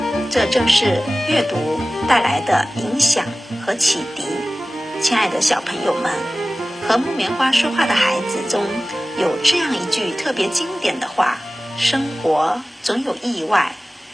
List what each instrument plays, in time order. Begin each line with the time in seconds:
0.01 violin A#4
0.12 cello D2, viola F4, violin D5 G#5
0.35 cello D#2, viola D#4, violin C5 G5
0.59 cello D#2, viola D#4, violin A#4 G5
0.72 violin G#4
0.84 cello G#2, viola C4, violin F5
0.96 violin C5
1.07 cello G#2, viola C4, violin D#5 F5
1.30 cello A#2, viola F4, violin D5 F5
1.54 cello A#2, viola F4, violin C5 F5
1.67 violin A#4
1.78 cello D#2, viola D#4, violin G5
1.91 violin G4
2.01 cello D#2, viola D#4, violin A#4 G5
2.26 cello G#2, viola C4, violin G#4 G#5
2.50 cello G#2, viola C4, violin F4 G#5
2.64 violin D#4
2.75 cello A#2, viola A#3, violin D4 F5
3.00 cello A#2, viola A#3, violin F5
3.25 cello A#2, viola A#3, violin F5
3.50 cello A#2, viola A#3, violin F5
3.76 viola D#3, violin G5
3.87 cello G4, violin A#5
3.99 cello A#4, violin D#6
4.12 violin G6
4.22 viola D3, cello G#4, violin F5 A#5
4.35 violin G#5
4.46 cello G4, violin A#5
4.59 cello F4, violin D6
4.70 viola D#3, cello D#4, violin G5
4.82 violin A#5
4.94 cello G4, violin D#6
5.07 violin G6
5.17 cello F4, violin D#6
5.30 violin A#5
5.41 cello D#4, violin G5
5.53 violin A#5
5.64 viola F3, violin F5 G#5
5.76 cello G#4, violin G#5
5.87 cello C5, violin C6
5.99 violin F6
6.12 viola E3, cello A#4, violin C5 G5
6.24 violin E5
6.35 cello G#4, violin G5
6.47 cello G4, violin A#5
6.59 viola F3, cello F4, violin C5 G#5
6.70 violin F5
6.82 cello G#4, violin G#5
6.94 violin C6
7.05 cello G4, violin G#5
7.16 violin F5
7.28 cello F4, violin C5
7.40 violin F5
7.52 viola A#3, violin D5 A#5
7.62 cello A#4, violin F5
7.75 cello D5, violin A#5
7.86 violin D6
7.99 viola G3, cello C5, violin D#5
8.09 violin G5
8.21 cello A#4, violin A#5
8.33 cello A4, violin D#6
8.44 viola F3, violin F5 A5
8.56 cello A#4, violin A5
8.68 cello D5, violin C6
8.79 violin F6
8.91 viola D#3, cello C5, violin F5
9.03 violin A5
9.15 cello A#4, violin C6
9.27 cello A4, violin D#6
9.38 viola D3, violin F5 A#5
9.52 cello G4
9.63 cello A#4
9.86 viola D#3, cello A4, violin D#5 A#5
10.11 cello G4
10.34 viola F3, cello F4, violin D5 A#5
10.84 viola F3, violin C5 A5
11.09 violin D5
11.21 violin D#5
11.33 cello A#2, viola D5, violin F5
11.57 violin D5
11.71 violin A#5
11.81 viola A#4, violin F5 G5
12.06 violin D5
12.18 violin A5